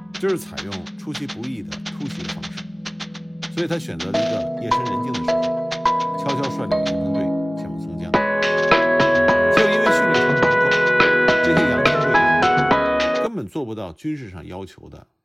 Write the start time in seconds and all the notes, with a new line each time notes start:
Already playing: E2 E3 F#3 G#3
0.14 cabasa
0.29 cabasa
0.57 cabasa
0.72 cabasa
0.86 cabasa
1.15 cabasa
1.29 cabasa
1.43 cabasa
1.72 cabasa
1.86 cabasa
2.00 cabasa
2.05 cabasa
2.10 cabasa
2.14 cabasa
2.19 cabasa
2.24 cabasa
2.28 cabasa
2.43 cabasa
2.57 cabasa
2.86 cabasa
3.00 cabasa
3.15 cabasa
3.43 cabasa
3.57 C#2 C#3 B3, cabasa
3.72 cabasa
4.00 cabasa
4.14 E5, cabasa
4.18 cabasa
4.22 cabasa
4.25 cabasa
4.29 cabasa
4.32 cabasa
4.39 cabasa
4.71 B5, cabasa
4.86 cabasa
5.14 cabasa
5.28 E5, cabasa
5.43 cabasa
5.71 cabasa
5.85 A2 E3 G#3 C#4 B5, cabasa
6.00 cabasa
6.29 cabasa
6.43 cabasa
6.72 D#5
6.86 cabasa
8.14 E1 E3 G#3 B3 F#4 G#4 B4 C#5, kick, cabasa
8.43 open hi-hat, cabasa
8.57 cabasa
8.62 cabasa
8.67 cabasa
8.71 E4 E5, cross-stick, cabasa
8.81 cabasa
9.00 E4, kick, open hi-hat, low conga, cabasa
9.14 E2, cabasa
9.28 G#3 B5, kick, cabasa
9.57 kick, cross-stick, open hi-hat, cabasa
9.72 cabasa
9.86 F#1 E4 B4 E5, cabasa
10.14 F#4, open hi-hat, cabasa
10.29 low conga, cabasa
10.36 cabasa
10.43 G#3 B4 B5, kick, cabasa
10.51 cabasa
10.71 open hi-hat, cabasa
10.86 cabasa
11.00 E4, cross-stick, cabasa
11.28 E4 D#5, kick, open hi-hat, cabasa
11.43 E2, cabasa
11.57 G#3, kick, cabasa
11.78 C#5
11.85 G#1 B4 E5, kick, cross-stick, open hi-hat, low conga, cabasa
11.95 A4
12.00 B4, cabasa
12.14 E4 G#5, cabasa
12.42 F#4 F#5 E6, kick, open hi-hat, cabasa
12.57 C#2, low conga, cabasa
12.71 C#3 C#4 E4 B4 D#5, kick, cabasa
13.00 open hi-hat, cabasa
13.15 cabasa